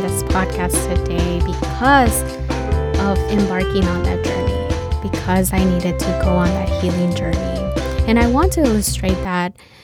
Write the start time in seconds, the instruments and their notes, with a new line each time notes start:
Already playing: clean electric guitar C4 E4, alto saxophone G4
0.08 fingered electric bass G2, closed hi-hat, high conga
0.19 fingered electric bass B1
0.30 fingered electric bass C2, grand piano C4 E4 G4 C5, alto saxophone B4, kick, snare, closed hi-hat
0.52 alto saxophone A4, closed hi-hat
0.63 fingered electric bass C2
0.73 grand piano C4 E4 G4 C5, alto saxophone G4, snare, closed hi-hat, high conga
0.96 fingered electric bass B1, kick, closed hi-hat, low conga
1.18 fingered electric bass C2, clean electric guitar C4 E4, kick, snare, closed hi-hat, muted conga, low conga
1.40 fingered electric bass C2, clean electric guitar A4, kick, closed hi-hat, muted conga
1.52 snare
1.62 clean electric guitar E4 G4, snare, closed hi-hat, high conga
1.84 fingered electric bass B1, closed hi-hat, high conga
2.05 fingered electric bass C2, grand piano C4 E4 G4 C5, kick, snare, closed hi-hat
2.28 closed hi-hat, muted conga
2.39 fingered electric bass C2
2.49 clean electric guitar A3 C4, grand piano C4 E4 G4 A#4, snare, closed hi-hat, high conga
2.56 grand piano B4
2.67 alto saxophone G#4
2.72 fingered electric bass D2, clean electric guitar C4 E4, alto saxophone A4, kick, closed hi-hat, low conga
2.94 fingered electric bass E2, clean electric guitar E4 G4, kick, snare, closed hi-hat, muted conga, low conga
3.15 fingered electric bass B1, kick, closed hi-hat, muted conga
3.27 snare
3.37 snare, closed hi-hat, high conga
3.59 fingered electric bass C2, alto saxophone G4, closed hi-hat, high conga
3.71 fingered electric bass G1
3.80 fingered electric bass F1, grand piano C4 F4 A4 C5, alto saxophone F4, kick, snare, closed hi-hat
4.04 alto saxophone A4, kick, closed hi-hat
4.14 fingered electric bass F1
4.24 clean electric guitar B3 D4, grand piano C4 F4 A4, alto saxophone B4, snare, closed hi-hat, high conga
4.46 fingered electric bass E1, clean electric guitar D4 F4, kick, closed hi-hat, low conga
4.69 fingered electric bass F1, clean electric guitar F4 A4, kick, snare, closed hi-hat, muted conga, low conga
4.91 kick, closed hi-hat, muted conga
5.03 fingered electric bass F1
5.13 snare, closed hi-hat, high conga
5.24 fingered electric bass G1
5.34 fingered electric bass B1, closed hi-hat, high conga
5.48 high conga
5.57 fingered electric bass C2, grand piano C4 E4 G4 C5, kick, snare, closed hi-hat
5.80 alto saxophone C5, closed hi-hat
5.91 fingered electric bass C2
6.01 grand piano C4 D#4 G4 C5, alto saxophone E5, snare, closed hi-hat, high conga
6.07 grand piano E4
6.23 fingered electric bass D2, clean electric guitar A4, alto saxophone D5, kick, closed hi-hat, low conga
6.45 fingered electric bass E2, clean electric guitar E4 G4, kick, snare, closed hi-hat, muted conga, low conga
6.67 fingered electric bass F2, clean electric guitar C4 E4, kick, closed hi-hat, muted conga
6.71 alto saxophone D5
6.78 snare
6.89 alto saxophone C5, snare, closed hi-hat, high conga
7.11 fingered electric bass G2, closed hi-hat, high conga
7.22 fingered electric bass B1
7.32 fingered electric bass C2, grand piano C4 E4 G4 C5, kick, snare, closed hi-hat
7.36 alto saxophone E5
7.55 alto saxophone D5, closed hi-hat
7.66 fingered electric bass C2
7.76 grand piano C4 E4 G4 B4, snare, closed hi-hat, high conga
7.80 alto saxophone C5, grand piano C5
7.98 fingered electric bass B1, kick, closed hi-hat, low conga
8.20 fingered electric bass C2, kick, snare, closed hi-hat, muted conga, low conga
8.42 fingered electric bass C2, kick, closed hi-hat, muted conga
8.64 snare, closed hi-hat, high conga
8.86 fingered electric bass B1, closed hi-hat, high conga
9.09 fingered electric bass C2, grand piano C4 E4 G4 C5, kick, snare, closed hi-hat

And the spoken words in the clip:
this podcast today because of embarking on that journey because I needed to go on that healing journey. And I want to illustrate that